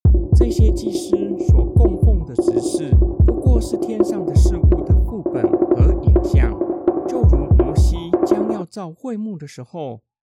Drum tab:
HH |o-o-o-o-o-o-o-o-|o-o-o-o-o-ooo-ox|o-o-o-o-o-o-o-o-|o-o-o-o-o-o-oooo|
SD |-o--oo-o-oo-oooo|-o--oo----ooooo-|-o--oo-o-oo-oooo|-o--oo----oooooo|
BD |o--o--o---------|o--o--o---------|o--o--o---------|o--o--o---------|

HH |o-o-o-o-o-o-o-o-|o-o-o-o-o-ooo-ox|
SD |-o--oo-o-oo-oooo|-o--oo----ooooo-|
BD |o--o--o---------|o--o--o---------|